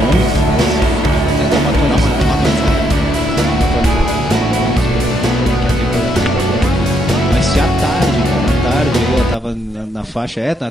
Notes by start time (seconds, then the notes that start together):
Already playing: D3 E3 F#3 A3 D4 E4 F#4 D5 E5 A5
0.11 A1 D3 F#3 A3 D4 E4 F#4, kick, open hi-hat
0.35 D2 A3 D4, kick, open hi-hat
0.57 D3 F#3 A3 D4 E4, snare, open hi-hat
0.80 A3 D4 E4 F#4, kick, open hi-hat
1.03 D2 D3 E3 F#3 A3 D4 E4, kick, open hi-hat
1.27 A3 D4 E4, open hi-hat
1.50 D3 F#3 A3 D4 E4, snare, open hi-hat
1.74 A3 D4 E4, kick, open hi-hat
1.96 A1 D3 F#3 A3 D4 E4 F#4, kick, open hi-hat
2.21 D2 A3 D4 F#4, kick, open hi-hat
2.43 D3 F#3 A3 D4 E4, snare, open hi-hat
2.67 A3 D4 E4 F#4, kick, open hi-hat
2.90 D2 D3 E3 F#3 A3 D4 E4, kick, closed hi-hat
3.14 A3 D4 E4, closed hi-hat
3.37 D2 D3 F#3 A3 D4 E4 F#4, snare, closed hi-hat
3.60 A3 D4 E4, kick, closed hi-hat
3.84 D3 E3 F#3 A3 D4 E4 G#4, kick, closed hi-hat
4.07 A3 D4 E4, closed hi-hat
4.29 A1 D3 F#3 A3 D4 E4 F#4, snare, closed hi-hat
4.53 A3 D4 E4, closed hi-hat
4.76 B1 B2 F#3 A3 B3 D4 F#4, kick, closed hi-hat
4.98 A3 D4 F#4, closed hi-hat
5.22 B1 B2 F#3 A3 B3 D4 F#4, snare, closed hi-hat
5.46 A3 D4 F#4, kick, closed hi-hat
5.69 B2 F#3 A3 B3 D4 F#4, kick, closed hi-hat
5.92 F#3 A3 B3 D4 E4 F#4, closed hi-hat
6.14 F#2 B2 F#3 A3 B3 D4 F#4, snare, closed hi-hat
6.37 A3 D4 F#4, closed hi-hat
6.60 F#1 F#2 C#3 E3 A3 C#4 F#4, kick, closed hi-hat
6.65 F#3
6.85 E3 A3 C#4 F#4, closed hi-hat
7.07 F#1 F#2 C#3 E3 F#3 A3 C#4 E4, snare, closed hi-hat
7.12 F#4
7.32 E3 A3 C#4 E4 F#4, kick, closed hi-hat
7.55 F#2 C#3 E3 F#3 A3 C#4 F#4, kick, closed hi-hat
7.78 C#3 E3 F#3 A3 C#4 F#4, closed hi-hat
7.99 C#2 F#2 C#3 E3 F#3 A3 E4, snare, closed hi-hat
8.03 C#4 F#4
8.24 E3 A3 C#4 D4 F#4, closed hi-hat
8.47 E1 E2 B2 E3 F#3 G#3 B3 C#4 F#4, kick, closed hi-hat
8.70 F#3 G#3 B3 F#4, closed hi-hat
8.92 E1 E2 B2 E3 F#3 G#3 B3 F#4, snare, closed hi-hat
9.17 F#3 G#3 B3 E4 F#4, kick, closed hi-hat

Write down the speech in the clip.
11? 12, 12. Deixa eu até dar uma atualizada. Dá uma, dá uma atualizada. Dar uma atualizadinha aqui para nós ver qual é que é a temperatura agora aqui. Mas se à tarde, cara, à tarde aí, ó, tava na, na faixa, é, tá,